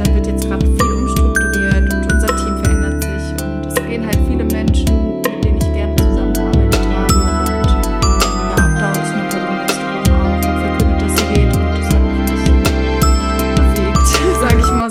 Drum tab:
HH |x-x-x-xxx-x-x-x-|x-x-x-x-x-x-x-x-|x-x-x-x-x-x-x-x-|x-x-x-x-x-x-x-x-|
SD |----r-------r---|----r-------r---|----o-------o---|----o-------o---|
BD |o--o--o--o-o--o-|------o--oo--o--|o--o--o--o-o--o-|------o---o--o--|

HH |x-x-x-x-x-x-x-x-|
SD |----o-------o---|
BD |o--o--o--o-o--o-|